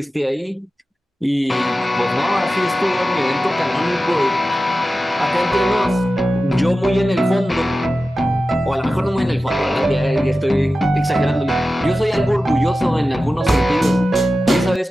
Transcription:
1.50 B2 F#3 B3 D4 F#4
1.84 B3 D4 F#4
2.17 F#3 B3 D4 F#4
2.49 B3 D4 F#4
2.83 F#3 B3 D4 F#4
3.17 B3 D4 F#4
3.50 E2 B2 E3 G3 B3 E4
3.84 E3 G3 B3 E4
4.17 E3 G3 B3 E4
4.49 E3 G3 B3 E4
4.83 E3 G3 B3 E4
5.17 E3 G3 B3 E4
5.51 B1 B2 F#3 B3 B4
5.84 B1 B2 F#3 B4
6.17 B1 B2 F#3 C#5
6.51 B1 B2 F#3
6.84 B1 B2 F#3 D5
7.17 B2 F#3 E5
7.50 E1 E2 B2 E3
7.83 E1 E2 B2 E5
8.17 G1 E2 B2 G5
8.49 E1 E2 B2 E5
8.84 D2 E2 B2
9.18 F#1 E2 B2
9.47 G1 G2 D3 E5
9.52 G3
9.83 G1 G2 D3 D5
10.16 G1 G2 D3 D5
10.50 G1 G2 D3
10.75 G5
10.81 G1 G2 D3 F#5
11.07 F#5
11.14 D#2 G2 D3 E5
11.48 E1 E2 B2 E3 F#5
11.81 E1 E2 B2 E5
12.14 G1 E2 B2 E5
12.45 E1 E2 B2 G5
12.81 D2 E2 B2
13.14 A#1 E2 B2
13.41 C#5
13.46 B1 B2 F#3 B3 B4, kick, closed hi-hat
13.80 B1 B2 F#3 B4, closed hi-hat
14.12 B1 B2 F#3 C#5, closed hi-hat
14.47 B1 B2 F#3, snare, closed hi-hat

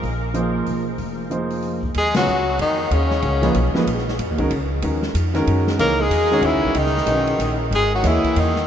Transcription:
0.03 A#1, open hi-hat
0.34 F3 A#3 D#4 G#4 C5, closed hi-hat
0.66 B1, open hi-hat
0.98 F1, open hi-hat
1.30 F3 A#3 D#4 G#4 C5, closed hi-hat
1.50 open hi-hat
1.62 open hi-hat
1.83 kick
1.94 D#2 G#3 G#4, ride
2.14 C#3 F#3 B3 F4 F#4 G#4, snare, ride
2.27 C#2, hi-hat pedal
2.59 F2 D#3 D#4, ride
2.91 D#2 C#3 C#4, ride
3.11 snare
3.22 C#2, ride
3.42 F3 A#3 D#4 G#4 B4, snare, ride
3.55 B1, hi-hat pedal, ride
3.74 F3 A#3 D#4 G#4 B4, snare
3.86 A#1, ride
3.98 snare
4.08 snare
4.19 F2, hi-hat pedal, ride
4.30 D#2
4.38 C#2 D#3 G#3 C#4 F#4 A#4, kick, ride
4.51 C#2, ride
4.82 D#2 D#3 G#3 C#4 F#4 A#4, ride
5.03 snare
5.14 F2, hi-hat pedal, ride
5.34 D#3 G#3 C#4 F#4 A#4, snare, ride
5.47 F#2, ride
5.67 snare
5.78 C#2 E3 A#3 D#4 G#4 A#4 C#5, ride
6.00 G#3 G#4
6.10 E2, hi-hat pedal, ride
6.31 D#3 G#3 C#4 F#4 C#5, snare
6.42 D#2 E3, ride
6.46 E4
6.54 C#2
6.65 B1
6.75 C#2 D#3, ride
6.79 D#4
6.86 snare
6.97 snare
7.06 B1 D#3 G#3 C#4 F#4 B4, hi-hat pedal, ride
7.27 ride
7.39 A#1, hi-hat pedal, ride
7.71 G#1 G#3, ride
7.75 G#4
7.94 F#3 F#4
8.02 D#2 E3 A#3 G#4 C#5 D#5, snare, hi-hat pedal, ride
8.07 E4
8.24 muted upright bass stroke, kick, ride
8.36 E2 D#3 D#4, ride
8.56 snare

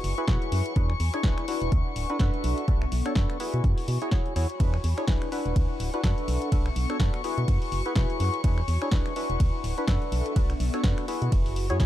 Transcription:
Already playing: B3 E4 F#4 G#4 B4 C#5 C#6
0.04 F#1, open hi-hat
0.18 E4 F#4 G#4 B4, closed hi-hat
0.24 G#5 B5, snare
0.28 B2 E4 F#4 G#4 B4, kick, closed hi-hat
0.42 closed hi-hat
0.52 F#2, open hi-hat
0.66 closed hi-hat
0.76 E2 D4 E4 G#4 B4, kick, closed hi-hat
0.90 finger snap
1.00 E2 F#5, open hi-hat
1.10 B4
1.14 D4 E4 G#4 C#5, finger snap, closed hi-hat
1.23 B1 D4 E4 G#4 B4, kick, snare, closed hi-hat
1.38 finger snap, closed hi-hat
1.48 D4 E4 F#4 B4, open hi-hat
1.62 E1, closed hi-hat
1.72 D2 D4, kick, closed hi-hat
1.79 A4
1.96 D1, open hi-hat
2.05 E5
2.10 D4 E4 F#4 B4, closed hi-hat
2.19 F#2 D4 F#4 A4 B4, kick, snare, closed hi-hat
2.34 closed hi-hat
2.44 B1 B3, open hi-hat
2.58 closed hi-hat
2.68 B1 D4 F#4 A4 B4, kick, closed hi-hat
2.82 finger snap
2.92 B1, open hi-hat
2.99 F#4 D5
3.06 D4 F#4 A4 C#5, finger snap, closed hi-hat
3.15 F#2 D4 F#4 A4 B4, kick, snare, closed hi-hat
3.30 finger snap, closed hi-hat
3.40 E4 F#4 G#4 B4, open hi-hat
3.54 B2, closed hi-hat
3.64 F#2, kick, closed hi-hat
3.78 open hi-hat
3.88 B2, open hi-hat
4.02 E4 F#4 G#4 C#5, closed hi-hat
4.08 C#5 G#5 B5, snare
4.12 E4 F#4 G#4 C#5, kick, closed hi-hat
4.26 closed hi-hat
4.36 E2 E4 F#4 G#4 C#5, open hi-hat
4.50 closed hi-hat
4.60 E2 D4 E4 G#4 B4 C#6, kick, closed hi-hat, ride
4.74 finger snap
4.84 E2, open hi-hat
4.98 D4 E4 G#4 C#5, finger snap, closed hi-hat
5.04 G#4 B4 F#5, kick, snare, closed hi-hat, ride
5.08 B1 D4 E4 B4
5.22 finger snap, closed hi-hat
5.32 D4 E4 F#4 B4, open hi-hat
5.46 E1, closed hi-hat
5.56 D2 D4, kick, closed hi-hat, ride
5.80 D1, open hi-hat
5.89 A4 E5
5.94 D4 E4 F#4 B4, closed hi-hat
6.04 F#2 D4 F#4 A4 B4, kick, snare, closed hi-hat, ride
6.18 closed hi-hat
6.28 B1 B3, open hi-hat
6.42 closed hi-hat
6.52 B1 D4 F#4 A4 B4, kick, closed hi-hat, ride
6.66 finger snap
6.76 B1, open hi-hat
6.83 F#4 D5
6.90 D4 F#4 A4 C#5, finger snap, closed hi-hat
7.00 F#2 D4 F#4 B4, kick, snare, closed hi-hat, ride
7.14 finger snap, closed hi-hat
7.24 E4 F#4 G#4 B4, open hi-hat
7.38 B2, closed hi-hat
7.48 F#2, kick, closed hi-hat, ride
7.62 open hi-hat
7.72 F#1, open hi-hat
7.86 E4 F#4 G#4 B4 C#5, closed hi-hat
7.92 B2 E4 F#4 G#4 B4 G#5 B5, kick, snare, closed hi-hat, ride
8.10 closed hi-hat
8.20 F#2, open hi-hat
8.34 closed hi-hat
8.44 E2 D4 E4 G#4 B4, kick, closed hi-hat, ride
8.58 finger snap
8.68 E2, open hi-hat
8.82 D4 E4 G#4 C#5, finger snap, closed hi-hat
8.88 B4 F#5, snare, closed hi-hat, ride
8.92 B1 D4 E4 G#4 B4, kick
9.06 finger snap, closed hi-hat
9.16 D4 E4 F#4 B4, open hi-hat
9.30 E1, closed hi-hat
9.40 D2 D4, kick, closed hi-hat, ride
9.63 D1 A4, open hi-hat
9.74 E5
9.78 D4 E4 F#4 B4, closed hi-hat
9.88 F#2 D4 F#4 A4 B4, kick, snare, closed hi-hat, ride
10.02 closed hi-hat
10.12 B1 B3, open hi-hat
10.26 closed hi-hat
10.31 D5
10.36 B1 D4 F#4 A4 B4, kick, closed hi-hat, ride
10.50 finger snap, closed hi-hat
10.60 B1, open hi-hat
10.67 F#4
10.74 D4 F#4 A4 C#5, finger snap, closed hi-hat
10.84 F#2 D4 F#4 B4, kick, snare, closed hi-hat, ride
10.98 finger snap, closed hi-hat
11.08 E4 F#4 G#4 B4, open hi-hat
11.22 B2, closed hi-hat
11.32 F#1, kick, closed hi-hat, ride
11.46 G#5, open hi-hat
11.55 B5, open hi-hat
11.70 F#2 E4 F#4 G#4 C#5, closed hi-hat
11.76 E4 F#4 G#4 C#5, kick, snare, closed hi-hat, ride

